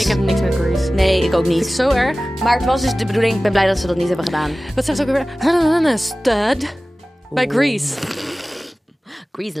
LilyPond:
<<
  \new Staff \with { instrumentName = "Grand piano" } { \time 4/4 \key d \minor \tempo 4 = 130 d''8 e''8 c''8 d''4. r4 | r8 bes''8 a''8 fis''8 g''4. d''8 | c''8 g'8 r2 f''8 g''8 | a''4 g''8 r4. g''8 a''8 |
bes''4 a''8 r2 r8 | }
  \new Staff \with { instrumentName = "Alto flute" } { \time 4/4 \key d \minor bes'2 a'4. r8 | r1 | r1 | r1 |
r1 | }
  \new Staff \with { instrumentName = "Tine electric piano" } { \time 4/4 \key d \minor <c' d' g'>8. r2. r16 | r1 | r1 | r1 |
r1 | }
  \new Staff \with { instrumentName = "Nylon-string guitar" } { \time 4/4 \key d \minor << { <g bes e'>8 <g bes e'>4 <f c' e'>4 <f c' e'>4. | <g c' f'>4. <g c' f'>4. <g c' f'>4 | <g c' f'>4 <g c' f'>4 r8 <g c' f'>4. | <a d' f'>8 <a d' f'>4. <a d' f'>4 <a d' f'>4 |
r8 <a d' f'>4. <a d' f'>4 <a d' f'>4 | } \\ { c2 d2 | d2 a,2 | d2 a,2 | bes,2 f2 |
bes,2 f2 | } >> }
  \new Staff \with { instrumentName = "Upright bass" } { \clef bass \time 4/4 \key d \minor c,2 d,2 | d,2 a,,2 | d,2 a,,2 | bes,,2 f,2 |
bes,,2 f,2 | }
  \new DrumStaff \with { instrumentName = "Drums" } \drummode { \time 4/4 <hh bd>8 <hh ss>8 hh8 <hh bd>8 <hh bd>8 <hh ss>8 hh8 hh8 | <hh bd ss>8 hh8 hh8 <hh bd>8 <hh bd ss>8 hh8 <hh ss>8 <hh bd>8 | <hh bd>8 <hh ss>8 hh8 <hh bd>8 <hh bd>8 <hh ss>8 hh8 hh8 | <hh bd ss>8 hh8 hh8 <hh bd>8 <hh bd ss>8 hh8 <hh ss>8 <hh bd>8 |
<hh bd>8 <hh ss>8 hh8 <hh bd>8 <hh bd>8 <hh ss>8 hh8 hh8 | }
>>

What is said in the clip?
Ik heb niks met Grease. Nee, ik ook Vind ik niet. zo erg. Maar het was dus de bedoeling. Ik ben blij dat ze dat niet hebben gedaan. Wat zegt ze ook weer? Stud. Bij Grease. Grease